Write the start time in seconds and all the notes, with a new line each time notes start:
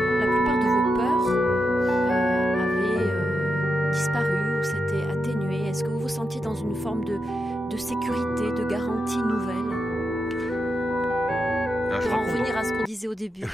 Already playing: B1 F#2 C#4 D4 F#4 A4 C#5 F#5 A5 C#6
0.07 B3
0.27 F#4 B5
0.46 A4 A5
0.65 B4 B5
0.84 F#4 C#6
1.04 D4 B5
1.25 B1 B4 D6
1.47 F#2
1.67 B3
1.87 F#4 A5
2.09 A4 C#5 F#5
2.31 B4
2.53 F#4 D5
2.75 D4
2.95 G2 A#4 E5
3.18 D3
3.40 A#3
3.62 G4
3.83 D4
4.06 A#4
4.28 G4
4.50 D4
4.71 G2
4.92 D3
5.14 A#3
5.35 G4
5.57 D4
5.78 A#4
6.00 G4
6.21 D4
6.42 E2
6.65 B2
6.87 B3
7.07 B4
7.27 G4 G5
7.50 B4
7.70 D4
7.88 B3 B5
8.07 E2 B4 D6
8.29 B2
8.45 E6
8.49 B3
8.60 F#6
8.68 B4 G6
8.78 A6
8.88 G4 B6
8.97 A6
9.06 B4 G6
9.18 F#6
9.30 D4 E6
9.52 B3 D6
9.70 A1 A4 C#6
9.91 E2
10.11 B3
10.30 B4
10.49 G4 B4
10.70 B4
10.89 D4 B5
11.09 B3 G5
11.28 A1 C#5 A5
11.48 E2
11.66 B3 B4
11.87 B4
12.05 G4 A4
12.25 B4
12.44 D4
12.63 B3
12.82 B5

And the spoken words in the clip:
la plupart de vos peurs euh, avaient euh, disparu ou s'étaient atténuées? Est-ce que vous vous sentiez dans une forme de, de sécurité, de garantie nouvelle? Pour en revenir à ce qu'on disait au début.